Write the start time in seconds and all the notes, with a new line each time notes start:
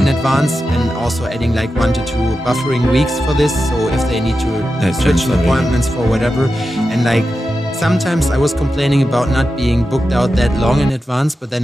Already playing: E3 B3 E4 G4 E5
0.00 E2
0.33 E2 E3 G3
0.68 E2 B3 B5
1.05 E2
1.41 E2 G3
1.76 C2 C3 E3 C4 E4 G4 E5 G5, taiko
2.12 C2
2.48 C3 G3 C6
2.83 C2 C3 C4 A5
3.19 C2
3.38 taiko
3.55 C2 C3 G3
3.91 C2 C3 C4 G5
4.26 C2
4.62 C3 G3 G5
4.98 C2 C3 C4 E5
5.33 C2
5.69 C2 C3 G3
6.05 A2 C4 E4 A4 F#5, taiko
6.41 A2
6.76 A2 A3
7.12 A2 C4 E5
7.48 A2
7.83 A2 A3
8.19 C#2 C#3 E3 C#4 G#4 C#5 E5
8.55 C#2
8.91 C#3 G#3
9.26 C#2 C#3 C#4
9.62 C#2
9.98 C#2 C#3 F#3 G#3
10.33 C#2 E3 G#3 C#4 G#4 C#5 E5, taiko, impact
10.69 C#3